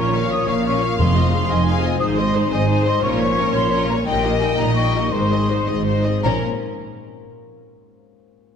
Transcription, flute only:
0, 0, Header, 1, 2, 480
1, 0, Start_track
1, 0, Tempo, 342661
1, 2811, Time_signature, 12, 3, 24, 8
1, 6191, Tempo, 365854
1, 11619, End_track
2, 0, Start_track
2, 0, Title_t, "Flute"
2, 0, Program_c, 0, 73
2, 0, Note_on_c, 0, 85, 73
2, 424, Note_off_c, 0, 85, 0
2, 445, Note_on_c, 0, 87, 74
2, 669, Note_off_c, 0, 87, 0
2, 678, Note_on_c, 0, 85, 71
2, 762, Note_off_c, 0, 85, 0
2, 936, Note_on_c, 0, 85, 69
2, 1368, Note_off_c, 0, 85, 0
2, 1377, Note_on_c, 0, 84, 74
2, 1848, Note_off_c, 0, 84, 0
2, 1861, Note_on_c, 0, 84, 78
2, 2393, Note_off_c, 0, 84, 0
2, 2803, Note_on_c, 0, 87, 83
2, 2887, Note_off_c, 0, 87, 0
2, 3050, Note_on_c, 0, 84, 73
2, 3513, Note_off_c, 0, 84, 0
2, 3521, Note_on_c, 0, 80, 70
2, 3992, Note_off_c, 0, 80, 0
2, 4010, Note_on_c, 0, 84, 79
2, 4241, Note_off_c, 0, 84, 0
2, 4247, Note_on_c, 0, 85, 82
2, 4331, Note_off_c, 0, 85, 0
2, 4499, Note_on_c, 0, 85, 78
2, 4966, Note_off_c, 0, 85, 0
2, 4974, Note_on_c, 0, 84, 81
2, 5448, Note_off_c, 0, 84, 0
2, 5458, Note_on_c, 0, 82, 72
2, 5542, Note_off_c, 0, 82, 0
2, 5679, Note_on_c, 0, 79, 75
2, 6142, Note_off_c, 0, 79, 0
2, 6151, Note_on_c, 0, 80, 73
2, 6381, Note_off_c, 0, 80, 0
2, 6389, Note_on_c, 0, 82, 71
2, 6617, Note_off_c, 0, 82, 0
2, 6625, Note_on_c, 0, 85, 66
2, 7105, Note_on_c, 0, 84, 59
2, 7125, Note_off_c, 0, 85, 0
2, 7843, Note_off_c, 0, 84, 0
2, 8573, Note_on_c, 0, 82, 69
2, 8848, Note_off_c, 0, 82, 0
2, 11619, End_track
0, 0, End_of_file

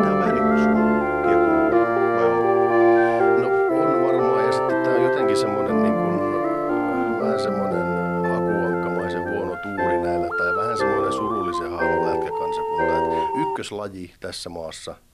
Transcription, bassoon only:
0, 0, Header, 1, 2, 480
1, 0, Start_track
1, 0, Key_signature, -1, "major"
1, 0, Tempo, 486224
1, 1702, Time_signature, 4, 2, 24, 8
1, 2668, Tempo, 496689
1, 5548, Tempo, 503778
1, 6988, Tempo, 516796
1, 9868, Tempo, 498339
1, 13015, End_track
2, 0, Start_track
2, 0, Title_t, "Bassoon"
2, 0, Program_c, 0, 70
2, 0, Note_on_c, 0, 38, 72
2, 1702, Note_on_c, 0, 46, 69
2, 1717, Note_off_c, 0, 38, 0
2, 3471, Note_off_c, 0, 46, 0
2, 3635, Note_on_c, 0, 48, 61
2, 5516, Note_off_c, 0, 48, 0
2, 5560, Note_on_c, 0, 50, 48
2, 6515, Note_on_c, 0, 46, 47
2, 6530, Note_off_c, 0, 50, 0
2, 6991, Note_off_c, 0, 46, 0
2, 6997, Note_on_c, 0, 48, 41
2, 7462, Note_off_c, 0, 48, 0
2, 7484, Note_on_c, 0, 41, 42
2, 9127, Note_off_c, 0, 41, 0
2, 9391, Note_on_c, 0, 41, 50
2, 9789, Note_off_c, 0, 41, 0
2, 10344, Note_on_c, 0, 36, 52
2, 10750, Note_off_c, 0, 36, 0
2, 11317, Note_on_c, 0, 40, 56
2, 11718, Note_off_c, 0, 40, 0
2, 12266, Note_on_c, 0, 40, 57
2, 12668, Note_off_c, 0, 40, 0
2, 13015, End_track
0, 0, End_of_file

